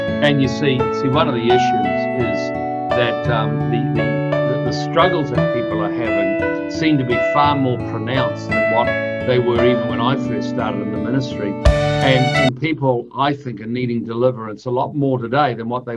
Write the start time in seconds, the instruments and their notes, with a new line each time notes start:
Already playing: steel-string acoustic guitar A2 E3 C#4 A4, grand piano C#5
0.08 steel-string acoustic guitar A3
0.44 steel-string acoustic guitar C#4
0.79 steel-string acoustic guitar A4, grand piano A4
1.13 steel-string acoustic guitar B2
1.50 steel-string acoustic guitar F#4, grand piano F#5
1.83 steel-string acoustic guitar A4, grand piano E5
2.20 steel-string acoustic guitar D4, grand piano E5
2.54 steel-string acoustic guitar F#4
2.90 steel-string acoustic guitar A4, grand piano D5
3.25 steel-string acoustic guitar D3
3.60 steel-string acoustic guitar F#4
3.95 steel-string acoustic guitar A4, grand piano C#5
4.32 grand piano D5
4.66 steel-string acoustic guitar F#4
5.01 steel-string acoustic guitar A4, grand piano C#5
5.35 steel-string acoustic guitar E3, grand piano D5
5.71 steel-string acoustic guitar E4
6.05 steel-string acoustic guitar B4, grand piano E5
6.39 steel-string acoustic guitar D4, grand piano B4
6.74 steel-string acoustic guitar E4
7.10 steel-string acoustic guitar B4, grand piano E5
7.44 steel-string acoustic guitar A2
7.80 steel-string acoustic guitar C#4
8.14 steel-string acoustic guitar A4, grand piano D5
8.49 steel-string acoustic guitar A3, grand piano E5
8.84 steel-string acoustic guitar C#4, grand piano C#5
9.20 steel-string acoustic guitar A4
9.55 steel-string acoustic guitar B2, grand piano D5
9.89 steel-string acoustic guitar D4
10.25 steel-string acoustic guitar A4
10.59 steel-string acoustic guitar A3
10.96 steel-string acoustic guitar D4
11.31 steel-string acoustic guitar A4
11.65 steel-string acoustic guitar D3, grand piano D5, violin section F#5, kick, crash
12.01 steel-string acoustic guitar D4, ride
12.34 steel-string acoustic guitar A3, grand piano E5, ride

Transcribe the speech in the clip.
And you see, see, one of the issues is that um, the, the, the the struggles that people are having seem to be far more pronounced than what they were even when I first started in the ministry. And, and people, I think, are needing deliverance a lot more today than what they